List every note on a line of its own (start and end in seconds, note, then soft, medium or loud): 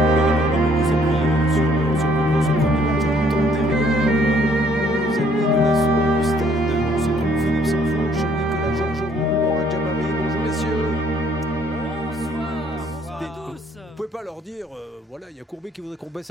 0.00 1.18 D#2 soft
0.00 2.58 D#2 medium
0.00 2.56 D#3 soft
0.00 2.59 D#3 soft
0.00 2.58 C4 soft
0.00 0.52 G4 medium
0.00 2.63 C5 soft
0.00 0.78 G5 soft
0.16 0.73 G4 soft
0.52 1.08 G3 soft
0.52 1.24 F4 medium
0.86 1.42 D#3 soft
1.21 2.58 D#2 soft
1.21 1.92 D#4 medium
1.56 2.12 G4 soft
1.92 2.48 G3 soft
1.92 2.64 G4 medium
2.26 2.61 D#3 soft
2.44 5.52 D3 soft
2.48 6.38 A#3 soft
2.53 6.43 G5 soft
2.57 5.52 A#4 soft
2.61 4.02 D2 soft
2.61 5.54 D2 soft
2.61 8.83 G3 soft
2.61 8.84 A#3 soft
2.61 3.73 D4 medium
2.97 3.56 G4 soft
3.34 3.92 G3 soft
3.71 4.29 D3 soft
3.71 4.09 C5 medium
4.06 4.66 G3 soft
4.06 5.20 A#4 medium
4.44 5.04 G4 soft
4.81 5.42 G3 soft
5.19 5.58 D3 soft
5.19 5.57 G#4 medium
5.39 9.10 D#3 soft
5.44 9.20 G3 soft
5.49 9.34 G4 soft
5.53 9.41 A#4 soft
5.57 7.19 D#2 soft
5.57 8.83 D#2 soft
5.57 6.40 G4 medium
5.97 6.63 G4 soft
6.39 7.06 G3 soft
6.39 7.25 F4 medium
6.80 7.50 A#2 soft
7.23 7.96 G3 soft
7.23 8.17 D#4 medium
7.67 8.44 G4 soft
8.15 8.95 G3 soft
8.15 9.15 G4 medium
8.66 9.15 A#2 soft
9.14 12.83 D#2 soft
9.14 13.04 D#3 soft
9.14 12.83 D#4 soft
9.14 12.83 G4 soft
9.14 12.83 A#4 soft
9.22 12.90 D#3 soft
9.22 12.90 G3 soft
9.28 12.98 G3 soft
9.28 12.96 D#4 soft
9.35 13.03 G4 soft
9.35 13.04 G4 soft
9.43 13.11 A#4 soft
9.50 13.18 G5 soft